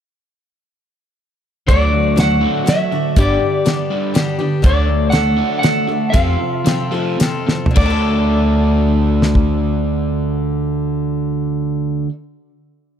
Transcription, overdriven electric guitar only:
1.67 D3 F#3 A3
1.92 D3 F#3
2.16 D3 F#3
2.41 D3 F#3 A3
2.65 D3 F#3
2.92 D3 F#3
3.17 G2 D3 G3
3.41 G2 D3
3.66 G2 D3
3.90 G2 D3 G3
4.15 G2 D3
4.40 G2 D3
4.64 D3 A3 D4
4.89 D3 A3
5.15 D3 A3
5.37 D3 A3 D4
5.62 D3 A3
5.87 D3 A3
6.12 F2 C3 F3
6.39 F2 C3
6.64 F2 C3
6.91 F2 C3 F3
7.18 F2 C3
7.47 F2 C3
7.75 D3 D4 F#4
7.79 A4

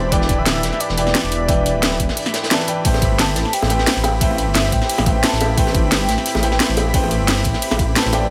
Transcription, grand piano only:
Already playing: E3 E4 B4 D5 G5
0.11 E3 E4 B4 D5 G5
0.96 E3 E4 B4 D5 G5
1.48 E3 E4 B4 D5 G5
2.50 E3 E4 B4 D5 A5
2.68 E3 E4 B4 D5 G5
2.84 A3 E4 B4 C5 G5
3.69 A3 E4 B4 C5 G5
4.20 A3 E4 B4 C5 G5
5.05 A3 E4 B4 C5 G5
5.57 A3 E4 B4 C5 G5
6.42 A3 E4 B4 C5 G5
6.93 A3 E4 B4 C5 G5
7.96 A3 E4 B4 C5 A5
8.13 A3 E4 B4 C5 G5

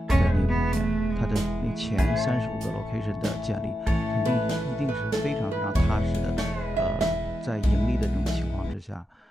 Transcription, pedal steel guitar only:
0.09 A4 C#5
0.29 G#4
0.36 B4
1.99 G#4 B4
2.19 A4
2.25 C#5
3.87 A4 C#5
6.38 A3 C#5
6.58 G#3
6.64 B4

